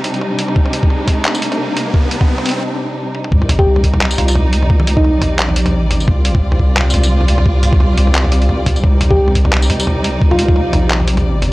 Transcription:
0.00 3.28 C3 medium
0.00 3.28 G3 medium
0.00 3.28 D4 medium
0.00 3.28 D#4 medium
0.00 riser medium
0.04 closed hi-hat medium
0.04 mid tom medium
0.14 closed hi-hat soft
0.21 mid tom medium
0.39 closed hi-hat medium
0.48 mid tom medium
0.56 kick loud
0.66 mid tom medium
0.73 closed hi-hat medium
0.83 kick loud
0.90 mid tom medium
1.08 kick medium
1.08 closed hi-hat medium
1.08 mid tom medium
1.25 clap loud
1.35 mid tom medium
1.35 tambourine medium
1.42 closed hi-hat medium
1.52 closed hi-hat soft
1.52 mid tom medium
1.77 closed hi-hat medium
1.77 mid tom medium
1.94 kick loud
1.94 mid tom medium
2.11 closed hi-hat medium
2.21 kick loud
2.21 mid tom soft
2.38 mid tom medium
2.46 closed hi-hat medium
2.49 closed hi-hat medium
2.51 closed hi-hat soft
3.15 high tom medium
3.24 mid tom medium
3.32 3.65 C2 loud
3.32 11.53 C3 medium
3.32 11.53 G3 medium
3.32 6.07 D#4 loud
3.32 11.53 D5 medium
3.32 kick loud
3.42 mid tom medium
3.49 closed hi-hat medium
3.49 mid tom medium
3.59 3.79 G4 loud
3.59 kick loud
3.67 4.17 C2 loud
3.76 mid tom medium
3.84 kick medium
3.84 closed hi-hat medium
3.94 mid tom medium
4.01 clap loud
4.11 tambourine medium
4.18 5.20 C2 loud
4.18 4.24 F4 medium
4.18 closed hi-hat medium
4.18 mid tom medium
4.28 4.33 F4 medium
4.28 closed hi-hat soft
4.28 tambourine medium
4.35 mid tom medium
4.53 closed hi-hat medium
4.63 mid tom medium
4.70 kick loud
4.80 mid tom medium
4.87 closed hi-hat medium
4.97 5.31 D#4 loud
4.97 kick loud
5.04 mid tom medium
5.22 5.82 A#1 loud
5.22 closed hi-hat medium
5.22 mid tom medium
5.39 clap loud
5.49 mid tom medium
5.56 closed hi-hat medium
5.66 closed hi-hat soft
5.66 mid tom medium
5.82 6.07 A1 loud
5.91 closed hi-hat medium
5.91 mid tom medium
6.00 tambourine soft
6.08 6.41 C2 loud
6.08 8.83 F4 medium
6.08 kick loud
6.08 mid tom medium
6.25 closed hi-hat medium
6.35 kick loud
6.35 mid tom medium
6.42 6.93 C2 loud
6.52 mid tom medium
6.59 kick medium
6.77 clap loud
6.77 mid tom medium
6.90 7.96 C2 loud
6.90 closed hi-hat medium
6.90 mid tom medium
6.90 tambourine medium
7.04 closed hi-hat soft
7.04 tambourine medium
7.21 mid tom soft
7.28 closed hi-hat medium
7.38 mid tom medium
7.46 kick loud
7.63 closed hi-hat medium
7.63 mid tom soft
7.73 kick loud
7.80 mid tom medium
7.97 8.48 C2 medium
7.97 closed hi-hat medium
8.07 mid tom soft
8.15 clap loud
8.24 mid tom medium
8.32 closed hi-hat medium
8.42 closed hi-hat soft
8.49 8.82 C2 loud
8.49 mid tom medium
8.66 kick medium
8.66 closed hi-hat medium
8.66 mid tom medium
8.76 tambourine soft
8.84 9.17 C2 loud
8.84 11.53 D#4 medium
8.84 kick loud
8.84 mid tom medium
9.01 closed hi-hat medium
9.01 mid tom medium
9.11 9.31 G4 loud
9.11 kick loud
9.18 9.69 C2 loud
9.28 mid tom medium
9.35 kick medium
9.35 closed hi-hat medium
9.45 mid tom medium
9.53 clap loud
9.62 tambourine medium
9.70 10.72 C2 loud
9.70 closed hi-hat medium
9.70 mid tom medium
9.80 closed hi-hat soft
9.80 tambourine medium
9.87 mid tom medium
10.04 closed hi-hat medium
10.22 kick loud
10.31 10.79 F4 loud
10.31 mid tom medium
10.39 closed hi-hat medium
10.49 kick loud
10.56 mid tom medium
10.73 11.53 A#1 loud
10.73 closed hi-hat medium
10.73 mid tom medium
10.90 clap loud
11.00 mid tom medium
11.08 closed hi-hat medium
11.17 closed hi-hat soft
11.17 mid tom medium
11.42 closed hi-hat medium
11.42 mid tom medium

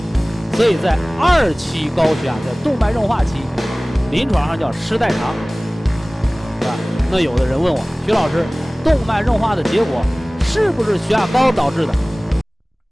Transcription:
0.00 0.12 A1 medium
0.15 0.50 A1 medium
0.15 kick medium
0.15 open hi-hat soft
0.52 0.87 A1 medium
0.52 snare loud
0.52 open hi-hat medium
0.90 1.30 E2 medium
0.90 kick medium
0.90 open hi-hat soft
1.28 1.64 E1 loud
1.28 kick medium
1.28 open hi-hat medium
1.66 2.01 E1 medium
1.66 open hi-hat soft
2.03 2.39 E1 medium
2.03 snare loud
2.03 open hi-hat medium
2.42 2.78 E1 medium
2.42 open hi-hat soft
2.80 3.16 E1 medium
2.80 kick loud
2.80 open hi-hat medium
3.19 3.54 E1 medium
3.19 kick medium
3.19 open hi-hat soft
3.56 4.29 B1 medium
3.56 snare medium
3.56 open hi-hat medium
3.95 kick medium
3.95 open hi-hat soft
4.33 4.68 A1 medium
4.33 kick loud
4.33 open hi-hat medium
4.70 5.06 A1 medium
4.70 open hi-hat soft
5.08 5.44 A1 medium
5.08 snare loud
5.08 open hi-hat medium
5.46 5.82 A1 medium
5.46 open hi-hat soft
5.85 6.21 A1 medium
5.85 kick medium
5.85 open hi-hat medium
6.23 6.59 A1 medium
6.23 kick medium
6.23 open hi-hat soft
6.62 6.97 A1 medium
6.62 snare loud
6.62 open hi-hat medium
6.99 7.35 E2 medium
6.99 kick medium
6.99 open hi-hat soft
7.37 7.72 E1 medium
7.37 kick loud
7.37 open hi-hat medium
7.75 8.10 E1 medium
7.75 open hi-hat soft
8.13 8.49 E1 medium
8.13 snare loud
8.13 open hi-hat medium
8.51 8.87 E1 medium
8.51 open hi-hat soft
8.89 9.24 E1 medium
8.89 kick medium
8.89 open hi-hat medium
9.27 9.62 E1 medium
9.27 kick medium
9.27 open hi-hat soft
9.65 10.38 E2 medium
9.65 snare loud
9.65 open hi-hat medium
10.03 kick medium
10.03 open hi-hat soft
10.40 10.77 A1 medium
10.40 kick medium
10.40 open hi-hat medium
10.79 11.14 A1 medium
10.79 open hi-hat soft
11.17 11.52 A1 medium
11.17 snare loud
11.17 open hi-hat medium
11.56 11.91 A1 medium
11.56 open hi-hat soft
11.94 12.29 A1 medium
11.94 kick medium
11.94 open hi-hat medium
12.31 12.41 A1 medium
12.31 kick medium
12.31 open hi-hat soft

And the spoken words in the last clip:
所以在二期高血压，在动脉硬化期。临床上叫失代偿，是吧？那有的人问我，徐老师，动脉硬化的结果是不是血压高导致的？